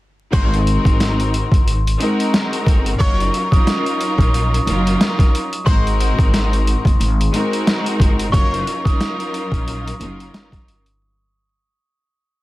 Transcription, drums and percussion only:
0.33 kick loud
0.33 closed hi-hat medium
0.54 closed hi-hat soft
0.67 closed hi-hat medium
0.85 kick loud
0.85 closed hi-hat medium
1.00 snare loud
1.00 closed hi-hat medium
1.20 closed hi-hat soft
1.34 closed hi-hat medium
1.52 kick medium
1.52 closed hi-hat medium
1.68 closed hi-hat medium
1.87 closed hi-hat medium
2.01 closed hi-hat medium
2.20 closed hi-hat medium
2.34 snare loud
2.34 closed hi-hat medium
2.53 closed hi-hat medium
2.66 kick medium
2.66 closed hi-hat medium
2.86 closed hi-hat medium
3.00 kick loud
3.00 closed hi-hat medium
3.20 closed hi-hat soft
3.34 closed hi-hat medium
3.52 kick loud
3.52 closed hi-hat medium
3.67 snare loud
3.67 closed hi-hat loud
3.86 closed hi-hat soft
4.01 closed hi-hat medium
4.18 kick medium
4.18 closed hi-hat medium
4.34 closed hi-hat medium
4.54 closed hi-hat medium
4.67 closed hi-hat medium
4.87 closed hi-hat medium
5.01 snare loud
5.01 closed hi-hat medium
5.19 kick medium
5.19 snare soft
5.19 closed hi-hat medium
5.35 closed hi-hat medium
5.53 closed hi-hat medium
5.67 kick loud
5.67 closed hi-hat medium
5.87 closed hi-hat soft
6.01 closed hi-hat medium
6.19 kick loud
6.19 closed hi-hat medium
6.34 snare loud
6.34 closed hi-hat loud
6.53 closed hi-hat soft
6.67 closed hi-hat medium
6.85 kick medium
6.85 closed hi-hat medium
7.01 closed hi-hat medium
7.21 closed hi-hat medium
7.34 closed hi-hat medium
7.53 closed hi-hat medium
7.67 snare loud
7.67 closed hi-hat loud
7.86 closed hi-hat medium
8.00 kick medium
8.00 closed hi-hat medium
8.19 closed hi-hat medium
8.33 kick loud
8.33 closed hi-hat loud
8.54 closed hi-hat soft
8.67 closed hi-hat medium
8.85 kick loud
8.85 closed hi-hat medium
9.01 snare loud
9.01 closed hi-hat loud
9.20 closed hi-hat soft
9.34 closed hi-hat medium
9.52 kick medium
9.52 closed hi-hat medium
9.68 closed hi-hat medium
9.88 closed hi-hat medium
10.01 closed hi-hat medium
10.20 closed hi-hat medium
10.34 snare loud
10.34 closed hi-hat medium
10.52 kick medium
10.52 snare soft
10.52 closed hi-hat medium
10.68 closed hi-hat medium
10.86 closed hi-hat medium

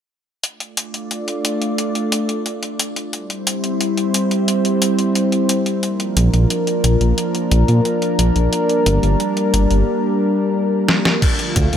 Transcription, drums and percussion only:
0.44 closed hi-hat medium
0.60 closed hi-hat soft
0.77 closed hi-hat medium
0.94 closed hi-hat soft
1.11 closed hi-hat medium
1.28 closed hi-hat soft
1.45 closed hi-hat medium
1.62 closed hi-hat soft
1.78 closed hi-hat medium
1.95 closed hi-hat soft
2.12 closed hi-hat medium
2.29 closed hi-hat soft
2.46 closed hi-hat medium
2.63 closed hi-hat soft
2.79 closed hi-hat medium
2.96 closed hi-hat soft
3.13 closed hi-hat medium
3.30 closed hi-hat soft
3.47 closed hi-hat medium
3.64 closed hi-hat soft
3.81 closed hi-hat medium
3.97 closed hi-hat soft
4.14 closed hi-hat medium
4.31 closed hi-hat soft
4.48 closed hi-hat medium
4.65 closed hi-hat soft
4.82 closed hi-hat medium
4.99 closed hi-hat soft
5.15 closed hi-hat medium
5.32 closed hi-hat soft
5.49 closed hi-hat medium
5.66 closed hi-hat soft
5.83 closed hi-hat medium
6.00 closed hi-hat soft
6.17 closed hi-hat medium
6.34 closed hi-hat soft
6.50 closed hi-hat medium
6.67 closed hi-hat soft
6.84 closed hi-hat medium
7.01 closed hi-hat soft
7.18 closed hi-hat medium
7.35 closed hi-hat soft
7.51 closed hi-hat medium
7.68 closed hi-hat soft
7.85 closed hi-hat medium
8.02 closed hi-hat soft
8.19 closed hi-hat medium
8.36 closed hi-hat soft
8.53 closed hi-hat medium
8.69 closed hi-hat soft
8.86 closed hi-hat medium
9.03 closed hi-hat soft
9.20 closed hi-hat medium
9.37 closed hi-hat soft
9.54 closed hi-hat medium
9.71 closed hi-hat soft
10.89 snare medium
11.05 snare medium
11.22 kick loud
11.22 closed hi-hat medium
11.22 crash medium
11.39 closed hi-hat soft
11.56 kick loud
11.56 closed hi-hat medium
11.73 closed hi-hat soft

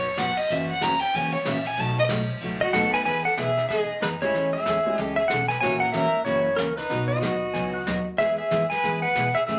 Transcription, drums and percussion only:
0.17 snare medium
0.17 hi-hat pedal medium
0.17 ride medium
0.38 ride medium
0.50 ride medium
0.81 snare medium
0.81 hi-hat pedal medium
0.81 ride medium
1.01 ride medium
1.14 ride medium
1.45 snare medium
1.45 hi-hat pedal medium
1.45 ride medium
1.65 ride medium
1.77 ride medium
2.09 snare medium
2.09 hi-hat pedal medium
2.09 ride medium
2.29 ride medium
2.41 ride medium
2.73 snare medium
2.73 hi-hat pedal medium
2.73 ride medium
2.93 ride medium
3.06 brush sweep medium
3.06 snare soft
3.37 snare medium
3.37 hi-hat pedal medium
3.57 snare soft
3.70 brush sweep soft
3.70 snare soft
4.02 snare medium
4.02 hi-hat pedal medium
4.22 snare soft
4.34 brush sweep medium
4.34 snare soft
4.66 snare medium
4.66 hi-hat pedal medium
4.98 brush sweep soft
4.98 snare soft
5.30 snare medium
5.30 hi-hat pedal medium
5.50 snare soft
5.62 brush sweep soft
5.62 snare soft
5.94 snare medium
5.94 hi-hat pedal medium
6.26 brush sweep soft
6.26 snare soft
6.58 snare medium
6.58 hi-hat pedal medium
6.78 snare soft
6.90 brush sweep medium
6.90 snare soft
7.22 snare medium
7.22 hi-hat pedal medium
7.54 brush sweep medium
7.54 snare soft
7.87 snare medium
7.87 hi-hat pedal medium
8.19 brush sweep soft
8.19 snare soft
8.51 snare medium
8.51 hi-hat pedal medium
8.71 snare soft
8.83 brush sweep soft
8.83 snare soft
9.16 snare medium
9.16 hi-hat pedal medium
9.48 brush sweep medium
9.48 snare soft

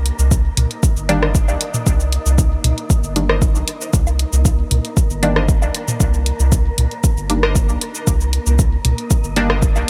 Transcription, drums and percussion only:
0.06 closed hi-hat medium
0.19 cabasa soft
0.31 kick loud
0.31 cabasa medium
0.57 closed hi-hat medium
0.57 mid tom medium
0.71 closed hi-hat soft
0.83 kick loud
0.83 cabasa medium
0.97 cabasa soft
1.09 closed hi-hat medium
1.23 cross-stick medium
1.35 kick loud
1.35 cabasa medium
1.48 cabasa soft
1.48 low woodblock medium
1.61 closed hi-hat medium
1.74 mid tom medium
1.74 cabasa soft
1.87 kick loud
1.87 cabasa medium
2.00 cabasa soft
2.12 closed hi-hat medium
2.26 cabasa soft
2.38 kick loud
2.38 cabasa medium
2.64 closed hi-hat medium
2.64 mid tom medium
2.78 closed hi-hat soft
2.90 kick loud
2.90 cabasa medium
3.04 cabasa soft
3.16 closed hi-hat medium
3.29 cross-stick medium
3.42 kick loud
3.42 cabasa medium
3.55 cabasa soft
3.68 closed hi-hat medium
3.81 cabasa soft
3.93 kick loud
3.93 cabasa medium
4.07 cabasa soft
4.07 low woodblock medium
4.19 closed hi-hat medium
4.33 cabasa soft
4.45 kick loud
4.45 cabasa medium
4.71 closed hi-hat medium
4.71 mid tom medium
4.85 closed hi-hat soft
4.97 kick loud
4.97 cabasa medium
5.10 cabasa soft
5.23 closed hi-hat medium
5.36 cross-stick medium
5.49 kick loud
5.49 cabasa medium
5.62 cabasa soft
5.62 low woodblock medium
5.75 closed hi-hat medium
5.88 mid tom medium
5.88 cabasa soft
6.00 kick loud
6.00 cabasa medium
6.14 cabasa soft
6.26 closed hi-hat medium
6.40 cabasa soft
6.52 kick loud
6.52 cabasa medium
6.78 closed hi-hat medium
6.78 mid tom medium
6.91 closed hi-hat soft
7.04 kick loud
7.04 cabasa medium
7.17 cabasa soft
7.30 closed hi-hat medium
7.43 cross-stick medium
7.55 kick loud
7.55 cabasa medium
7.69 cabasa soft
7.81 closed hi-hat medium
7.95 cabasa soft
8.07 kick loud
8.07 cabasa medium
8.21 cabasa soft
8.33 closed hi-hat medium
8.47 cabasa soft
8.59 kick loud
8.59 cabasa medium
8.85 closed hi-hat medium
8.85 mid tom medium
8.98 closed hi-hat soft
9.11 kick loud
9.11 cabasa medium
9.24 cabasa soft
9.36 closed hi-hat medium
9.50 cross-stick medium
9.62 kick loud
9.62 cabasa medium
9.76 cabasa soft
9.76 low woodblock medium

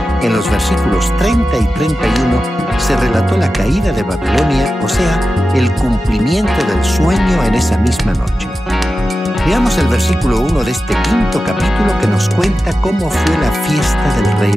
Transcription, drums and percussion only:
0.09 shaker soft
0.21 claves medium
0.21 shaker medium
0.36 high conga medium
0.36 shaker soft
0.49 kick loud
0.49 shaker soft
0.65 shaker soft
0.77 shaker medium
0.92 high conga medium
0.92 shaker soft
1.05 shaker soft
1.20 shaker soft
1.32 kick loud
1.32 low conga medium
1.32 shaker medium
1.48 shaker soft
1.60 kick loud
1.60 shaker soft
1.76 high conga medium
1.76 shaker soft
1.88 kick medium
1.88 shaker medium
2.03 claves medium
2.03 shaker soft
2.16 finger snap medium
2.16 high conga medium
2.16 shaker soft
2.31 shaker soft
2.44 shaker medium
2.59 high conga medium
2.59 low conga medium
2.59 shaker soft
2.71 kick loud
2.71 shaker soft
2.87 shaker soft
3.00 shaker medium
3.13 high conga medium
3.13 shaker soft
3.28 shaker soft
3.43 shaker soft
3.54 finger snap medium
3.54 high conga medium
3.54 low conga medium
3.54 claves medium
3.54 shaker medium
3.70 kick loud
3.70 shaker soft
3.82 kick loud
3.82 shaker soft
3.98 high conga loud
3.98 shaker soft
4.10 kick medium
4.10 shaker medium
4.26 shaker soft
4.38 finger snap medium
4.38 high conga medium
4.38 shaker soft
4.54 shaker soft
4.66 claves medium
4.66 shaker medium
4.81 high conga medium
4.81 shaker soft
4.93 kick loud
4.93 shaker soft
5.09 shaker soft
5.22 shaker medium
5.37 high conga medium
5.37 shaker soft
5.49 shaker soft
5.65 shaker soft
5.76 kick loud
5.76 low conga medium
5.76 shaker medium
5.93 shaker soft
6.05 kick loud
6.05 shaker soft
6.19 high conga medium
6.19 shaker soft
6.32 kick medium
6.32 shaker medium
6.48 claves medium
6.48 shaker soft
6.60 finger snap medium
6.60 high conga medium
6.60 shaker soft
6.76 shaker soft
6.89 shaker medium
7.03 high conga medium
7.03 low conga medium
7.03 shaker soft
7.16 kick loud
7.16 closed hi-hat soft
7.16 shaker soft
7.32 shaker soft
7.44 shaker medium
7.58 closed hi-hat soft
7.58 high conga medium
7.58 shaker soft
7.72 shaker soft
7.86 closed hi-hat medium
7.86 high bongo medium
7.86 shaker soft
7.98 finger snap medium
7.98 closed hi-hat soft
7.98 high conga medium
7.98 low conga medium
7.98 claves medium
7.98 shaker medium
8.14 kick loud
8.14 closed hi-hat soft
8.14 shaker soft
8.27 kick loud
8.27 closed hi-hat soft
8.27 shaker soft
8.40 high conga medium
8.40 shaker soft
8.54 kick medium
8.54 shaker medium
8.70 closed hi-hat soft
8.70 shaker soft
8.82 finger snap medium
8.82 closed hi-hat medium
8.82 high bongo soft
8.82 high conga medium
8.82 shaker soft
8.98 shaker soft
9.10 closed hi-hat soft
9.10 claves medium
9.10 shaker medium
9.25 closed hi-hat soft
9.25 high conga medium
9.25 shaker soft
9.38 kick loud
9.38 closed hi-hat medium
9.38 shaker soft
9.53 shaker soft
9.66 shaker medium
9.81 closed hi-hat soft
9.81 high conga medium
9.81 shaker soft
9.94 shaker soft
10.09 closed hi-hat medium
10.09 high bongo medium
10.09 shaker soft
10.21 kick loud
10.21 closed hi-hat soft
10.21 low conga medium
10.21 shaker medium
10.36 closed hi-hat soft
10.36 high bongo soft
10.36 shaker soft
10.49 kick loud
10.49 closed hi-hat soft
10.49 shaker soft
10.64 high conga medium
10.64 shaker soft
10.77 kick medium
10.77 shaker medium
10.92 closed hi-hat soft
10.92 claves medium
10.92 shaker soft
11.04 finger snap medium
11.04 closed hi-hat medium
11.04 high conga medium
11.04 shaker soft
11.20 shaker soft
11.32 closed hi-hat medium
11.32 shaker medium
11.46 closed hi-hat soft
11.46 high conga medium
11.46 low conga medium
11.46 shaker soft
11.60 kick loud
11.60 closed hi-hat medium
11.60 shaker soft
11.76 shaker soft
11.89 shaker medium
12.02 closed hi-hat soft
12.02 high conga medium
12.02 shaker soft
12.16 shaker soft
12.31 closed hi-hat medium
12.31 high bongo medium
12.31 shaker soft
12.43 finger snap medium
12.43 closed hi-hat soft
12.43 high conga medium
12.43 low conga medium
12.43 claves medium
12.43 shaker medium
12.58 kick medium
12.58 closed hi-hat soft
12.58 shaker soft
12.71 kick loud
12.71 closed hi-hat medium
12.71 shaker soft
12.86 high conga medium
12.86 shaker soft
12.99 kick medium
12.99 shaker medium
13.14 closed hi-hat soft
13.14 shaker soft
13.27 finger snap medium
13.27 closed hi-hat medium
13.27 high bongo medium
13.27 high conga medium
13.27 shaker soft
13.42 shaker soft
13.55 closed hi-hat medium
13.55 claves medium
13.55 shaker medium
13.70 closed hi-hat soft
13.70 high conga medium
13.70 shaker soft
13.82 kick loud
13.82 closed hi-hat medium
13.82 shaker soft
13.98 shaker soft
14.10 closed hi-hat soft
14.10 shaker medium
14.25 closed hi-hat soft
14.25 high conga medium
14.25 shaker soft
14.38 shaker soft

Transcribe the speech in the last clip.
en los versículos 30 y 31 se relató la caída de Babilonia, o sea, el cumplimiento del sueño en esa misma noche. Leamos el versículo 1 de este quinto capítulo que nos cuenta cómo fue la fiesta del rey